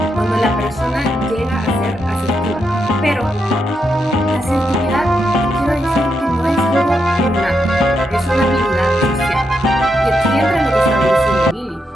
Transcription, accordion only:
Already playing: D#4
0.15 F4
0.61 F4
0.76 E4
0.91 E4
1.07 C4
1.36 C4
1.62 C4
1.67 A#3
1.99 C4
2.29 D#4
2.61 F4
3.06 F4
3.21 D#4
3.33 G#4
3.38 G4
3.53 F4
3.69 D#4
4.15 D#4
4.45 C4
4.75 D#4
4.90 F4
5.51 F4
5.66 E4
5.82 E4
6.13 E4
6.42 E4
6.74 F4 C#5 F5
6.90 F5 G#5
7.05 F5 G#5
7.21 C5 G5
7.35 C#5 F5
7.67 C#5 F5
7.97 C5 E5
8.13 C5 F5
8.28 G#4 C5
9.19 F5 G#5
9.34 G5 C6
9.50 G#5 C6
9.65 G5 A#5
9.81 E5 G5
10.10 E5 G5
10.40 C#5 F5
10.56 E5 G5
10.71 C5 E5

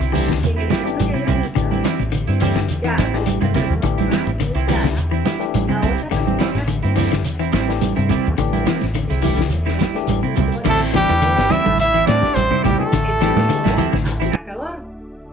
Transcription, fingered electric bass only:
0.00 C2
0.42 E2
1.00 A1
1.28 C2
1.57 A1
2.00 A1
2.28 G2
2.70 E2
2.99 A1
3.42 G2
3.55 muted fingered electric bass stroke
3.70 E2
3.84 A1
4.27 A1
4.55 C2
4.97 E2
5.54 A1
5.84 C2
6.12 A1
6.55 A1
6.84 G2
7.25 E2
7.54 A1
7.98 G2
8.10 muted fingered electric bass stroke
8.27 E2
8.39 A1
8.82 A1
9.11 C2
9.53 E2
10.09 A1
10.38 C2
10.66 A1
11.10 E2
11.39 G1
11.52 muted fingered electric bass stroke
11.66 A1
12.09 A2
12.36 A1
12.65 A1
12.80 muted fingered electric bass stroke
12.93 A1
13.36 A2
13.66 A1
13.94 A1

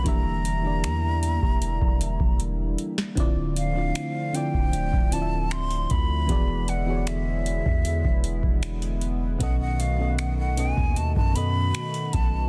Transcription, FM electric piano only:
0.04 E3 A#3 D4 G4
0.08 E5
0.62 E3 A#3 D4 G4
0.67 D5
3.15 D3 C4 E4 F4
3.20 D5
3.74 D3 C4 D4 F4
3.78 D5
4.32 D3 C4 E4 F4
4.37 D5
5.10 D3 C4 E4 F4
5.15 D5
5.22 E5
6.27 E3 B3 F#4 G#4
6.32 D5
6.86 E3 B3 F#4 G#4
6.90 C#5
6.97 D5
9.39 B2 B3 C#4 A4
9.43 D#5
9.97 B2 B3 C#4 A4
10.02 D#5
10.55 B2 B3 C#4 A4
10.60 D#5
11.33 B2 B3 C#4 A4
11.38 D#5

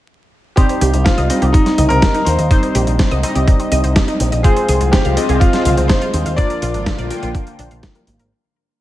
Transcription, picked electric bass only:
0.81 C2
0.93 C2
1.18 C2
1.42 C2
1.78 C2
1.90 C2
2.27 D#2
2.39 D#2
2.75 A#1
2.87 A#1
3.11 C2
3.35 C2
3.72 C2
3.84 C2
4.20 A#1
4.32 A#1
4.69 C2
4.81 C2
5.05 C2
5.29 C2
5.65 C2
5.77 C2
6.14 D#2
6.26 D#2
6.62 A#1
6.74 G#1
6.98 A#1
7.23 A#1
7.59 A#1
7.71 A#1
8.07 G#1

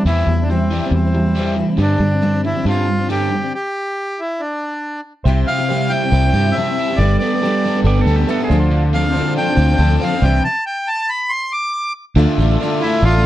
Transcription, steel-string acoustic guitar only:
0.07 E3 G3 C4 E4
0.28 E3 G3 C4 E4
0.40 G3 C4 E4
0.51 E3 G3 C4 E4
0.61 G3 C4 E4
0.73 E3 G3 C4 E4
0.83 G3 C4 E4
1.05 G3 C4 E4
1.26 G3 C4 E4
1.36 E3 G3 C4 E4
1.58 E3 G3 C4 E4
1.69 G3 C4 E4
1.79 G2 D3 G3 C4 D4 G4
2.01 G3 C4 D4 G4
2.12 G3 C4 D4 G4
2.22 G2 D3 G3 C4 D4 G4
2.34 G3 C4 D4 G4
2.45 G3 C4 D4 G4
2.55 G3 C4 D4 G4
2.77 G3 C4 D4 G4
2.98 G3 C4 D4 G4
3.09 G2 D3 G3 C4 D4 G4
3.31 G3 C4 D4 G4
3.42 G3 C4 D4 G4
5.26 C3 G3 C4 E4 G4
5.47 G3 C4 E4 G4
5.58 C4 E4 G4
5.70 C3 G3 C4 E4 G4
5.91 G3 C4 E4 G4
6.02 C4 E4 G4
6.24 C4 E4 G4
6.35 G3 C4 E4 G4
6.47 C4 E4 G4
6.57 C3 G3 C4 E4 G4
6.67 C4 E4 G4
6.90 C4 E4 G4
6.99 G3 B3 D4 A4
7.21 G3 B3 D4 A4
7.32 B3 D4 A4
7.44 G3 B3 D4 A4
7.65 G3 B3 D4 A4
7.75 B3 D4 A4
7.97 B3 D4 A4
8.06 G3 B3 D4 A4
8.18 B3 D4 A4
8.28 G3 B3 D4 A4
8.40 B3 D4 A4
8.50 D3 F3 C4 D4 A4
8.94 F3 C4 D4 A4
9.05 C4 D4 A4
9.15 D3 F3 C4 D4 A4
9.37 F3 C4 D4 A4
9.49 C4 D4 A4
9.70 C4 D4 A4
9.79 F3 C4 D4 A4
9.90 C4 D4 A4
10.01 D3 F3 C4 D4 A4
10.11 C4 D4 A4
10.23 C3 E3 G3 D4 G4
12.17 D3 A3 D4 F4
12.38 D3 A3 D4 F4
12.50 A3 D4 F4
12.62 D3 A3 D4 F4
12.83 D3 A3 D4 F4
13.15 A3 D4 F4

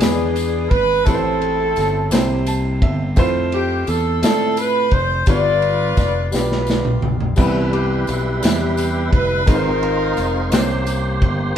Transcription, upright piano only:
0.00 E3 G#3 B3 D4 E4 B4
1.05 A2 A3 C4 E4 G4 B4
1.15 C5
2.11 C3 A#3 C4 E4 G4 C5
2.47 A5
2.82 E5
3.16 A3 C4 E4 F4 C5
4.22 A3 C4 E4 F4 D5
5.27 G2 G3 B3 D4 F4 B4
6.32 G3 B3 D4 F4 G4
7.36 E3 G3 B3 C4 E4 B4
8.41 C3 G3 E4 B4 E5
9.46 G#2 G#3 C4 D#4 F4 B4
9.55 C5
10.51 C3 A#3 C4 C#4 G4 C5

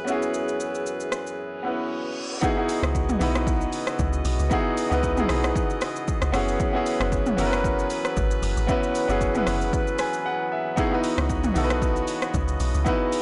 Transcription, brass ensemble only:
Already playing: F#2 E3 G#4 B4
2.43 C#3 E3 B3 F#4 D#5
6.34 E3 F#3 G#4 B4
10.77 C#3 B3 F#4 D#5
12.86 G#4

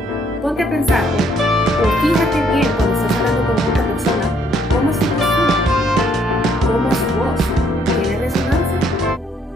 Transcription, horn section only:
1.38 A4 D5
1.84 D#4 F4 C5
2.14 C4 D#4 A4
2.61 D4 G4 A#4
5.19 F4 A#4 D5
5.66 F4 C5
5.97 D4 F4 A4
6.43 E4 G4 A#4
9.01 E4 A4 C5

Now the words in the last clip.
Ponte a pensar o, o fíjate bien cuando estés hablando con otra persona, cómo es su postura, cómo es su voz. ¿Tiene resonancia?